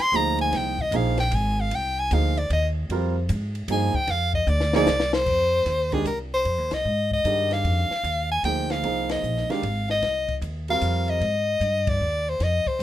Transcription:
0.02 soprano saxophone C6
0.12 upright bass D2, grand piano F3 A#3 D#4 G#4, hi-hat pedal
0.16 soprano saxophone A#5
0.39 soprano saxophone G#5, ride
0.51 upright bass C2, snare, ride
0.57 soprano saxophone G5
0.79 soprano saxophone D#5, kick
0.91 upright bass A#1, grand piano F3 A#3 D#4 G#4, hi-hat pedal, ride
0.96 soprano saxophone F5
1.18 soprano saxophone G5, snare, ride
1.31 upright bass G#1, soprano saxophone G#5, hi-hat pedal, ride
1.61 soprano saxophone F5
1.71 upright bass C2, ride
1.75 soprano saxophone G5
1.99 soprano saxophone G#5
2.11 upright bass D2, grand piano F3 A#3 D#4 G#4, soprano saxophone F5, hi-hat pedal, ride
2.37 soprano saxophone D5, ride
2.50 upright bass D#2, soprano saxophone D#5, ride
2.90 upright bass F2, grand piano G3 C4 F4 A#4, ride
3.29 upright bass G#2, hi-hat pedal, ride
3.55 ride
3.68 upright bass G2, grand piano F3 A#3 D#4 G#4, soprano saxophone G#5, hi-hat pedal, ride
3.94 soprano saxophone G5, muted upright bass stroke, kick
4.07 upright bass F2, soprano saxophone F5, snare, ride
4.34 soprano saxophone D#5, kick
4.47 upright bass D2, soprano saxophone D5, hi-hat pedal
4.60 snare
4.73 grand piano F3 A#3 D#4 G#4, soprano saxophone D5, snare
4.86 upright bass C2, snare, hi-hat pedal
5.00 snare
5.13 soprano saxophone C5, snare
5.26 upright bass F2, kick, crash
5.65 upright bass D#2, snare, hi-hat pedal, ride
5.92 grand piano D#3 G#3 D4 G4, soprano saxophone G#4, kick, ride
6.05 upright bass C2, soprano saxophone A#4, hi-hat pedal, ride
6.34 soprano saxophone C5
6.45 upright bass F2, ride
6.58 upright bass D#2
6.71 upright bass C2, soprano saxophone D#5, snare, ride
6.85 upright bass G#2
7.11 soprano saxophone D#5, kick
7.24 upright bass G2, grand piano D#3 D4 G4 G#4, hi-hat pedal, ride
7.51 soprano saxophone F5, snare, ride
7.64 upright bass F2, ride
7.90 muted upright bass stroke, snare
8.04 upright bass D#2, hi-hat pedal, ride
8.32 soprano saxophone G#5
8.43 upright bass D2, grand piano F3 A#3 D#4 G#4, soprano saxophone G5, hi-hat pedal, ride
8.70 soprano saxophone F5, snare, ride
8.83 upright bass C2, grand piano F3 A#3 D#4 G#4, ride
9.09 soprano saxophone D#5, snare, ride
9.22 upright bass A#1, hi-hat pedal
9.37 snare
9.49 grand piano D#3 G#3 D4 G4, soprano saxophone F5, muted upright bass stroke, snare, ride
9.63 upright bass G#1, ride
9.90 soprano saxophone D#5, snare
10.02 upright bass C2, snare, ride
10.28 kick, ride
10.41 upright bass D#2, hi-hat pedal, ride
10.68 grand piano G3 C4 F4 A#4, soprano saxophone F5, ride
10.81 upright bass F2, hi-hat pedal, ride
11.08 soprano saxophone D#5, ride
11.21 upright bass G#2, ride
11.61 upright bass G2, hi-hat pedal, ride
11.87 soprano saxophone D5, kick, ride
12.01 upright bass D#2
12.29 soprano saxophone C5
12.40 upright bass F2, soprano saxophone D#5, snare, ride
12.66 soprano saxophone C5, muted upright bass stroke, kick
12.79 upright bass F#2

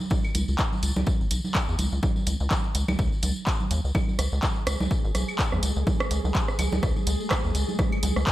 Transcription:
0.00 tambourine, high conga
0.10 kick, tambourine, low conga
0.24 tambourine, claves
0.35 analog synth bass C#2, closed hi-hat, tambourine, high conga
0.48 analog synth bass C#2, tambourine
0.59 kick, clap, tambourine
0.72 tambourine, high conga
0.83 analog synth bass C#2, closed hi-hat, tambourine
0.96 analog synth bass C#2, tambourine, low conga
1.06 kick, tambourine, high conga
1.20 analog synth bass G#1, tambourine
1.31 analog synth bass B1, closed hi-hat, tambourine
1.44 tambourine, high conga
1.55 kick, clap, tambourine, claves
1.68 analog synth bass E2, tambourine
1.78 analog synth bass C#2, closed hi-hat, tambourine, high conga
1.92 analog synth bass C#2, tambourine
2.03 kick, tambourine, low conga
2.16 tambourine, high conga
2.27 analog synth bass C#2, closed hi-hat, tambourine
2.40 analog synth bass C#2, tambourine
2.51 kick, clap, tambourine, high conga
2.64 tambourine
2.75 analog synth bass C#2, closed hi-hat, tambourine
2.88 analog synth bass C#2, tambourine, high conga, low conga, claves
2.99 analog synth bass C#2, kick, tambourine
3.12 tambourine
3.23 analog synth bass C#2, closed hi-hat, tambourine, high conga
3.36 tambourine
3.46 kick, clap, tambourine
3.60 tambourine, high conga
3.71 analog synth bass D#2, closed hi-hat, tambourine
3.84 analog synth bass C#2, tambourine
3.95 synth texture G#3 G#4, kick, tambourine, low conga, claves
4.08 tambourine, high conga
4.19 analog synth bass C#2, cross-stick, closed hi-hat, tambourine
4.32 analog synth bass C#2, tambourine
4.43 kick, clap, tambourine, high conga
4.56 tambourine
4.67 analog synth bass C#2, cross-stick, closed hi-hat, tambourine
4.80 analog synth bass C#2, tambourine, high conga, low conga
4.91 kick, tambourine
5.04 analog synth bass G#1, tambourine
5.15 analog synth bass B1, cross-stick, closed hi-hat, tambourine, high conga
5.28 tambourine, claves
5.39 kick, clap, tambourine
5.52 analog synth bass E2, cross-stick, tambourine, high conga
5.63 analog synth bass C#2, closed hi-hat, tambourine
5.76 analog synth bass C#2, tambourine
5.87 kick, tambourine, high conga, low conga
6.00 cross-stick, tambourine
6.11 analog synth bass C#2, closed hi-hat, tambourine
6.24 analog synth bass C#2, tambourine, high conga
6.35 kick, clap, tambourine
6.48 cross-stick, tambourine
6.59 analog synth bass C#2, closed hi-hat, tambourine, high conga, claves
6.72 analog synth bass C#2, tambourine, low conga
6.83 analog synth bass C#2, kick, cross-stick, tambourine
6.96 tambourine, high conga
7.07 analog synth bass C#2, closed hi-hat, tambourine
7.20 tambourine
7.30 kick, cross-stick, clap, tambourine, high conga
7.44 analog synth bass D#2, tambourine
7.55 analog synth bass C#2, closed hi-hat, tambourine
7.68 tambourine, high conga
7.79 kick, cross-stick, tambourine, low conga
7.92 tambourine, claves
8.03 analog synth bass C#2, closed hi-hat, tambourine, high conga
8.16 analog synth bass C#2, cross-stick, tambourine
8.27 kick, clap, tambourine

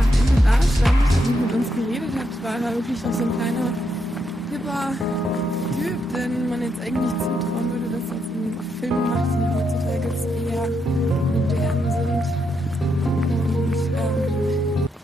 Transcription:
Already playing: tine electric piano C#3 A#3 C4 F4
0.02 snare, closed hi-hat, tambourine
0.12 analog synth bass F1, snare, open hi-hat, ride, tambourine
0.27 analog synth bass C2, snare, closed hi-hat, ride, tambourine
0.36 kick, snare, ride, tambourine
0.51 snare, clap, closed hi-hat, ride, tambourine
0.61 analog synth bass D#1, snare, open hi-hat, ride, tambourine
0.75 analog synth bass F1, snare, closed hi-hat, ride, tambourine
0.85 kick, snare, clap, ride, tambourine
1.00 closed hi-hat, tambourine
1.10 analog synth bass F2, tine electric piano C#3 A#3 C4 G4, snare, open hi-hat, ride, tambourine
1.24 snare, closed hi-hat, tambourine
1.34 tine electric piano F3 G#3 A#3 D#4 G4
1.50 tambourine
1.60 tambourine
1.74 tambourine
1.84 tambourine
1.99 tambourine
2.08 tambourine
2.23 tambourine
2.33 tambourine
2.47 tambourine
2.57 tambourine
2.72 tambourine
2.82 tambourine
2.96 tambourine
3.05 tine electric piano F3 G#3 A#3 D#4 G#4, tambourine
3.20 tambourine
3.30 tine electric piano F3 G#3 A#3 D#4 G4, tambourine
3.45 tambourine
3.55 tambourine
3.69 tambourine
3.79 tambourine
3.94 tambourine
4.03 tambourine
4.18 tambourine
4.28 tambourine
4.42 tambourine
4.52 tambourine
4.67 tambourine
4.77 tambourine
4.91 tambourine
5.00 tine electric piano F3 G#3 A#3 D#4 G#4, tambourine
5.16 tambourine
5.25 tine electric piano F3 G#3 A#3 D#4 G4, tambourine
5.40 tambourine
5.50 tambourine
5.64 tambourine
5.74 tambourine
5.89 tambourine
5.99 tambourine
6.13 tambourine
6.23 tambourine
6.38 tambourine
6.48 tambourine
6.62 tambourine
6.72 tambourine
6.86 tambourine
6.95 tine electric piano F3 G#3 A#3 D#4 G#4, tambourine
7.11 tambourine
7.20 tine electric piano F3 G#3 A#3 D#4 G4, tambourine
7.35 tambourine
7.45 tambourine
7.59 tambourine
7.69 tambourine
7.84 tambourine
7.94 tambourine
8.08 tambourine
8.18 tambourine
8.33 tambourine
8.43 tambourine
8.57 tambourine
8.67 tambourine
8.82 tambourine
8.91 tine electric piano F3 G#3 A#3 D#4 G#4, tambourine
9.06 tambourine
9.15 tine electric piano F2 C#3 A#3 C4 F4, soft synth lead F5, tambourine
9.23 soft synth lead G5
9.30 soft synth lead F5, tambourine
9.40 tambourine
9.54 soft synth lead D#5, tambourine
9.65 tambourine
9.79 tambourine
9.88 soft synth lead C5, tambourine
10.03 tambourine
10.13 soft synth lead A#4, tambourine
10.28 tambourine
10.38 tambourine
10.52 tambourine
10.62 tambourine
10.77 tambourine
10.86 tine electric piano F2 C#3 A#3 C4 G4, tambourine
11.01 tambourine
11.10 tine electric piano F2 C3 C#3 A#3 F4, soft synth lead C#5, tambourine
11.25 tambourine
11.35 tambourine
11.49 soft synth lead D#5, tambourine
11.60 tambourine
11.74 tambourine
11.83 soft synth lead F5, tambourine
11.98 tambourine
12.08 tambourine
12.23 tambourine
12.33 tambourine
12.47 tambourine
12.57 tambourine
12.72 tambourine
12.81 tine electric piano F2 C#3 A#3 C4 G4, tambourine
12.96 tambourine
13.05 tine electric piano F2 C#3 A#3 C4 F4, tambourine
13.21 tambourine
13.30 tambourine
13.45 tambourine
13.54 soft synth lead A#4, tambourine
13.69 tambourine
13.79 tambourine
13.93 soft synth lead C#5, tambourine
14.03 soft synth lead C5, tambourine
14.18 tambourine
14.27 soft synth lead G#4, tambourine
14.42 tambourine
14.52 tambourine
14.67 tambourine
14.76 tine electric piano F2 C#3 A#3 C4 G4, tambourine

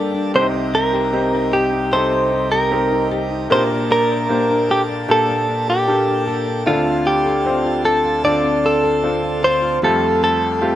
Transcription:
Already playing: upright piano G1 G2 A#3 D4 G4 A4, pipe organ G2 G3 A#3 D4 A5, nylon-string guitar G2 A#3 D4 A4
0.14 nylon-string guitar D4
0.34 upright piano C2 C3 C4 D4 G4 C5, pipe organ C2 C3 D#4 G4, nylon-string guitar C3, clean electric guitar C5
0.41 upright piano D#4
0.54 nylon-string guitar C4
0.74 nylon-string guitar D#4, clean electric guitar A#4
0.93 nylon-string guitar G4
1.13 upright piano C4 D#4 G4 C5, nylon-string guitar C4
1.33 nylon-string guitar D#4
1.53 nylon-string guitar G4, clean electric guitar G4
1.73 nylon-string guitar D#4
1.92 nylon-string guitar C3, upright piano C4 D#4 G4 A4, clean electric guitar C5
2.13 nylon-string guitar C4
2.32 nylon-string guitar D#4
2.52 nylon-string guitar G4, clean electric guitar A#4
2.71 upright piano C4 D#4 G4 A#4, nylon-string guitar C4
2.92 nylon-string guitar D#4
3.11 nylon-string guitar G4
3.31 nylon-string guitar D#4
3.50 upright piano A#1 A#2 A#3 D4 G4 A#4, nylon-string guitar A#2, pipe organ A#2 A#3 D4 A5, clean electric guitar C5
3.70 nylon-string guitar A#3
3.90 nylon-string guitar D4, clean electric guitar A#4
4.29 upright piano A#3 D4 G4 C5, nylon-string guitar A#3
4.50 nylon-string guitar D4
4.69 clean electric guitar G4, nylon-string guitar A4
4.89 nylon-string guitar D4
5.08 nylon-string guitar A#2, upright piano A#3 D4 G4 A4, clean electric guitar A4
5.28 nylon-string guitar A#3
5.48 nylon-string guitar D4
5.68 clean electric guitar G4, nylon-string guitar A4
5.87 upright piano A#3 D4 G4 A4, nylon-string guitar A#3
6.08 nylon-string guitar D4
6.27 nylon-string guitar A4
6.47 nylon-string guitar D4
6.66 upright piano D2 D3 C4 D4 F4 A4, pipe organ D2 D3 C4 F4, nylon-string guitar D3, clean electric guitar F4
6.87 nylon-string guitar C4
7.06 nylon-string guitar F4, clean electric guitar G4
7.26 nylon-string guitar A4
7.45 nylon-string guitar C4, upright piano C4 D4 F4 C5
7.65 nylon-string guitar F4
7.84 nylon-string guitar A4, clean electric guitar A4
8.04 nylon-string guitar F4
8.24 nylon-string guitar D3, upright piano C4 D4 F4 A4, clean electric guitar D5
8.43 nylon-string guitar C4
8.64 nylon-string guitar F4, clean electric guitar A4
8.83 nylon-string guitar A4
9.03 nylon-string guitar C4, upright piano C4 D4 F4 A4
9.23 nylon-string guitar F4
9.43 nylon-string guitar A4, clean electric guitar C5
9.62 nylon-string guitar F4
9.82 upright piano F1 F2 A3 C4 F4 G4, pipe organ F2 F3 G3 C4 A4, nylon-string guitar F3, clean electric guitar A4
10.22 nylon-string guitar C4, clean electric guitar A4
10.61 upright piano A3 C4 F4 G4, nylon-string guitar F4

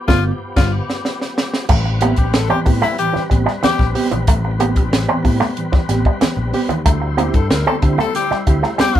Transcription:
Already playing: tonewheel organ F3 B3 G4
0.07 picked electric bass G1, reed electric piano A3 B3 F4, tenor saxophone F4, kick, snare
0.56 picked electric bass G1, reed electric piano G2 D3, tenor saxophone F4, kick, snare, crash
0.90 snare
1.05 snare
1.21 snare
1.38 snare
1.54 snare
1.69 picked electric bass A1, reed electric piano A2 E3, tonewheel organ G3 C4 B4, clean electric guitar A3, kick, crash, muted conga, low conga
1.86 muted clean electric guitar stroke, muted conga
2.01 clean electric guitar A#3, reed electric piano B3 C4 G4, tenor saxophone E4, closed hi-hat, high conga
2.16 picked electric bass A#1, tenor saxophone G4, kick, closed hi-hat
2.34 picked electric bass A1, reed electric piano C4 G4, tenor saxophone A4, snare, closed hi-hat
2.49 reed electric piano A2 E3, clean electric guitar C4, tenor saxophone G4, muted conga, high conga
2.66 picked electric bass A2, reed electric piano B3 C4 G4, muted clean electric guitar stroke, kick, open hi-hat
2.82 clean electric guitar A3, tenor saxophone E4, snare, high conga, low conga
2.98 reed electric piano A2 E3, tenor saxophone G4, closed hi-hat
3.13 clean electric guitar E3, muted picked electric bass stroke, snare
3.30 picked electric bass A1, reed electric piano B3 C4 G4, muted clean electric guitar stroke, kick, closed hi-hat
3.46 clean electric guitar G3, reed electric piano C4 G4, snare
3.63 clean electric guitar E3, tenor saxophone G4, muted picked electric bass stroke, snare, closed hi-hat, muted conga, high conga
3.79 picked electric bass A#1, kick, snare, muted conga, low conga
3.95 reed electric piano B3 C4 G4, muted clean electric guitar stroke, open hi-hat
4.11 picked electric bass A#1, clean electric guitar E3, closed hi-hat
4.27 picked electric bass A1, reed electric piano A2 E3, clean electric guitar A3, kick, closed hi-hat, muted conga, low conga
4.44 muted clean electric guitar stroke, muted conga
4.59 clean electric guitar A#3, reed electric piano B3 C4 G4, closed hi-hat, high conga
4.76 picked electric bass A#1, reed electric piano C4 G4, kick, closed hi-hat
4.91 picked electric bass A1, reed electric piano C4 G4, snare, closed hi-hat
5.08 reed electric piano A2 E3, clean electric guitar C4, muted conga, high conga
5.24 picked electric bass A2, reed electric piano B3 C4 G4, muted clean electric guitar stroke, kick, open hi-hat
5.40 clean electric guitar A3, snare, high conga, low conga
5.57 reed electric piano A2 E3, closed hi-hat
5.72 clean electric guitar E3, muted picked electric bass stroke, kick, snare, muted conga
5.89 picked electric bass A1, reed electric piano B3 C4 G4, muted clean electric guitar stroke, snare, closed hi-hat
6.05 clean electric guitar G3, reed electric piano C4 G4, kick
6.21 clean electric guitar E3, muted picked electric bass stroke, snare, closed hi-hat, high conga
6.37 picked electric bass A#1, low conga
6.53 reed electric piano B3 C4 G4, muted clean electric guitar stroke, open hi-hat
6.69 picked electric bass D#2, clean electric guitar E3, closed hi-hat
6.86 picked electric bass D2, reed electric piano D3 A3, clean electric guitar A3, tonewheel organ E4 C5, kick, closed hi-hat, low conga
7.02 muted clean electric guitar stroke
7.17 clean electric guitar A#3, reed electric piano C4 E4 G4, tenor saxophone G4, closed hi-hat, high conga
7.34 picked electric bass G2, reed electric piano E4 G4, tenor saxophone A4, kick, closed hi-hat
7.50 picked electric bass D2, reed electric piano E4 G4, tenor saxophone A#4, snare, closed hi-hat, muted conga
7.66 reed electric piano D3 A3, clean electric guitar C4, tenor saxophone A4, high conga
7.82 picked electric bass D3, reed electric piano C4 E4 G4, muted clean electric guitar stroke, kick, closed hi-hat
7.98 clean electric guitar A3, tenor saxophone A4, snare, high conga, low conga
8.14 reed electric piano D3 A3, tenor saxophone G4, closed hi-hat, muted conga
8.31 clean electric guitar G3, muted picked electric bass stroke, snare
8.46 picked electric bass D2, reed electric piano C4 E4 G4, muted clean electric guitar stroke, kick, closed hi-hat
8.63 clean electric guitar A3, reed electric piano E4 G4, snare
8.78 clean electric guitar G3, tenor saxophone G4, muted picked electric bass stroke, snare, closed hi-hat, muted conga, high conga
8.95 picked electric bass G2, kick, snare, low conga

